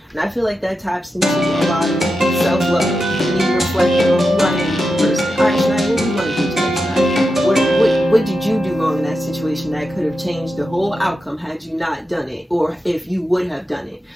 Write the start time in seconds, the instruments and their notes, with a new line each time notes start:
1.22 upright bass C2, nylon-string guitar C3 E3 G3 D4 E4, cuban tres D4, high bongo, high conga, long guiro, maracas
1.42 high conga, claves, maracas
1.52 upright bass G2
1.60 nylon-string guitar E3 G3 D4 E4, cuban tres C5, high bongo, high conga, short guiro, maracas
1.80 nylon-string guitar E3 G3 D4 E4, high conga, short guiro, maracas
1.91 upright bass E2
2.01 upright bass F2, cuban tres F5, muted nylon-string guitar stroke, high bongo, high conga, long guiro, claves, maracas
2.20 nylon-string guitar G3 C4 F4, cuban tres C5, high conga, maracas
2.40 nylon-string guitar F3 G3 C4 F4, high bongo, low bongo, high conga, short guiro, maracas
2.60 cuban tres F5, high conga, short guiro, maracas
2.80 upright bass G2, nylon-string guitar G3 B3 F4, high bongo, high conga, long guiro, claves, maracas
3.00 cuban tres B4, high bongo, high conga, maracas
3.10 upright bass D2
3.19 nylon-string guitar G3 B3 F4, high bongo, high conga, short guiro, maracas
3.39 nylon-string guitar B3 F4, cuban tres F4, high bongo, high conga, short guiro, claves, maracas
3.50 upright bass G2
3.59 upright bass F2, muted nylon-string guitar stroke, high bongo, high conga, long guiro, maracas
3.79 nylon-string guitar G3 C4 F4, cuban tres C5, high bongo, high conga, maracas
3.99 nylon-string guitar F3 G3 C4 F4, high bongo, low bongo, high conga, short guiro, claves, maracas
4.19 cuban tres D5, high conga, short guiro, maracas
4.38 upright bass C2, nylon-string guitar C3 E3 G3 D4 E4, cuban tres D4, high bongo, high conga, long guiro, maracas
4.59 high conga, claves, maracas
4.69 upright bass G2
4.78 nylon-string guitar E3 G3 D4 E4, cuban tres C5, high bongo, high conga, short guiro, maracas
4.98 nylon-string guitar E3 G3 D4 E4, high conga, short guiro, maracas
5.09 upright bass C2
5.18 upright bass F2, cuban tres F5, muted nylon-string guitar stroke, high bongo, high conga, long guiro, claves, maracas
5.38 nylon-string guitar G3 C4 F4, cuban tres C5, high conga, maracas
5.57 nylon-string guitar F3 G3 C4 F4, high bongo, low bongo, high conga, short guiro, maracas
5.78 cuban tres F5, high conga, short guiro, maracas
5.96 upright bass G2, nylon-string guitar G3 B3 F4, high bongo, high conga, long guiro, claves, maracas
6.17 cuban tres B4, high bongo, high conga, maracas
6.27 upright bass D2
6.36 nylon-string guitar G3 B3 F4, high bongo, high conga, short guiro, maracas
6.56 nylon-string guitar B3 F4, cuban tres F4, high bongo, high conga, short guiro, claves, maracas
6.67 upright bass G2
6.76 upright bass F2, muted nylon-string guitar stroke, high bongo, long guiro, maracas
6.96 nylon-string guitar G3 C4 F4, cuban tres C5, high bongo, maracas
7.16 upright bass D2, nylon-string guitar F3 G3 C4 F4, high bongo, low bongo, low conga, short guiro, claves, maracas
7.36 upright bass C2, cuban tres D5, low conga, short guiro, maracas
7.55 upright bass C2, nylon-string guitar C3 E3 G3 D4 E4, cuban tres C4 G4 C5, low bongo, low conga, long guiro, claves, maracas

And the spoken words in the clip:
And I feel like that taps into a lot of it. Self love, me reflecting on who I am as a person. All right, Shania, what we want to do today, Shania? What what what did you do wrong in that situation that could have changed the whole outcome had you not done it, or if you would have done it?